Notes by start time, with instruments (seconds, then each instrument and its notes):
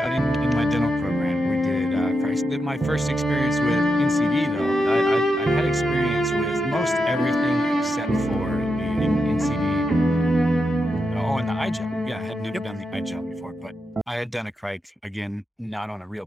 Already playing: grand piano C#2 G3 A3 E4, cello E4
0.17 grand piano D2, cello D4
1.05 grand piano F3, cello C4
1.93 grand piano A3 D4
2.77 grand piano D2, cello D4
3.68 grand piano F3
4.59 grand piano B3 D4, cello G4
5.46 grand piano D2, cello F4
6.32 grand piano G#3
6.73 cello E4
7.18 grand piano B3 E4, cello D4
8.08 grand piano C2 A3 C4 E4, cello A3
8.97 grand piano D2 F3 B3 D4
9.43 cello D4
9.90 grand piano E2 E3 G#3 D4, cello B3
10.92 grand piano A2, cello A3
11.92 grand piano A3
12.92 grand piano A3 C4
13.96 grand piano A2 E5